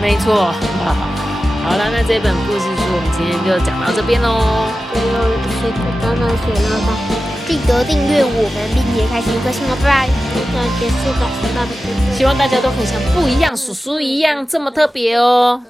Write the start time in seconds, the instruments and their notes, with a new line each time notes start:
Already playing: overdriven electric guitar D4 G4, harmonium A#4 G5
0.09 fingered electric bass F1, overdriven electric guitar G2, transistor combo organ A4, harmonium E5, kick, crash, shaker
0.24 shaker
0.35 overdriven electric guitar G4, transistor combo organ A#4, crash, shaker
0.50 shaker
0.61 fingered electric bass G1, overdriven electric guitar D4, transistor combo organ A#4, snare, crash, shaker
0.87 overdriven electric guitar A#3, transistor combo organ D4, kick, crash, shaker
1.03 fingered electric bass G1
1.16 overdriven electric guitar G4, crash, shaker
1.30 shaker
1.43 fingered electric bass D2, overdriven electric guitar D4, kick, crash, shaker
1.58 shaker
1.70 overdriven electric guitar G4, snare, crash, shaker
1.84 fingered electric bass G1
1.98 overdriven electric guitar D4, kick, crash, shaker
2.24 fingered electric bass C2, overdriven electric guitar C3, transistor combo organ A#4, harmonium C5 E5 G5, kick, crash, shaker
2.38 shaker
2.50 overdriven electric guitar G4, transistor combo organ C5, crash, shaker
2.64 shaker
2.78 fingered electric bass C2, overdriven electric guitar E4, transistor combo organ C5, snare, crash, shaker
3.05 overdriven electric guitar C4, transistor combo organ E4, kick, crash, shaker
3.20 fingered electric bass G2
3.32 overdriven electric guitar G4, crash, shaker
3.45 shaker
3.58 fingered electric bass C3, overdriven electric guitar E4, kick, crash, shaker
3.73 shaker
3.85 overdriven electric guitar G4, snare, crash, shaker
4.00 fingered electric bass C2
4.13 overdriven electric guitar E4, kick, crash, shaker
4.39 fingered electric bass A1, overdriven electric guitar C3, transistor combo organ G4, kick, crash, shaker
4.65 overdriven electric guitar G4, transistor combo organ A4, crash, shaker
4.81 shaker
4.90 transistor combo organ G4, shaker
4.95 fingered electric bass C2, overdriven electric guitar E4, snare, crash
5.07 shaker
5.21 overdriven electric guitar C4, kick, crash, shaker
5.36 fingered electric bass C2
5.47 transistor combo organ G4, overdriven electric guitar G4, snare, shaker
5.61 shaker
5.74 fingered electric bass A#1, overdriven electric guitar E4, high tom, shaker
6.02 fingered electric bass A1, overdriven electric guitar G4, mid tom, shaker
6.16 mid tom
6.28 fingered electric bass G1, overdriven electric guitar E4, floor tom, shaker
6.42 floor tom, shaker
6.55 fingered electric bass G1, overdriven electric guitar G2, harmonium A3 A#3 F4, kick, crash, shaker
6.69 snare
6.83 overdriven electric guitar G4, harmonium A4, kick, open hi-hat, shaker
6.97 shaker
7.09 fingered electric bass G1, overdriven electric guitar D4, snare, open hi-hat, shaker
7.36 overdriven electric guitar A#3, harmonium A#4, open hi-hat, shaker
7.51 fingered electric bass D2
7.63 overdriven electric guitar G4, harmonium A4, kick, open hi-hat, shaker
7.80 harmonium G4
7.90 fingered electric bass G2, overdriven electric guitar D4, kick, open hi-hat, shaker
8.05 snare, shaker
8.18 overdriven electric guitar G4, snare, open hi-hat, shaker
8.32 fingered electric bass G1
8.45 overdriven electric guitar D4, open hi-hat, shaker
8.72 fingered electric bass F1, overdriven electric guitar G2, harmonium A#3 F4, kick, open hi-hat, shaker
8.86 snare, shaker
8.99 overdriven electric guitar G4, kick, open hi-hat, shaker
9.13 shaker
9.26 fingered electric bass G1, overdriven electric guitar D4, snare, open hi-hat, shaker
9.53 harmonium A3 A#3 F4, overdriven electric guitar A#3, open hi-hat, shaker
9.67 fingered electric bass G1
9.80 overdriven electric guitar G4, kick, open hi-hat, shaker
9.94 shaker
10.08 fingered electric bass D2, overdriven electric guitar D4, harmonium A#4, kick, open hi-hat
10.21 snare, shaker
10.34 overdriven electric guitar G4, snare, open hi-hat, shaker
10.47 fingered electric bass A#1
10.62 overdriven electric guitar D4, harmonium C5, open hi-hat, shaker
10.88 fingered electric bass C2, overdriven electric guitar C3, kick, crash, shaker
10.93 harmonium D5
11.03 harmonium E5, snare, shaker
11.16 harmonium G3 C4 E4, overdriven electric guitar G4, kick, open hi-hat, shaker
11.30 shaker
11.42 fingered electric bass C2, overdriven electric guitar E4, snare, open hi-hat, shaker
11.70 overdriven electric guitar C4, open hi-hat, shaker
11.84 fingered electric bass G2
11.97 overdriven electric guitar G4, kick, open hi-hat, shaker
12.12 shaker
12.25 fingered electric bass C3, overdriven electric guitar E4, harmonium C5, kick, open hi-hat, shaker
12.39 shaker
12.52 overdriven electric guitar G4, snare, open hi-hat, shaker
12.65 fingered electric bass C2
12.78 overdriven electric guitar E4, harmonium D5, open hi-hat, shaker
13.05 fingered electric bass A1, overdriven electric guitar C3, harmonium E5, kick, open hi-hat, shaker
13.19 harmonium C5, snare, shaker
13.34 overdriven electric guitar G4, kick, open hi-hat, shaker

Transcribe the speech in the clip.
没错。好了，那这本故事书我们今天就讲到这边喽。对，有学过大大小脑袋，记得订阅我们，并且开启五颗星哦，拜拜。我们就结束个，拜拜。希望大家都可以像不一样叔叔一样这么特别哦。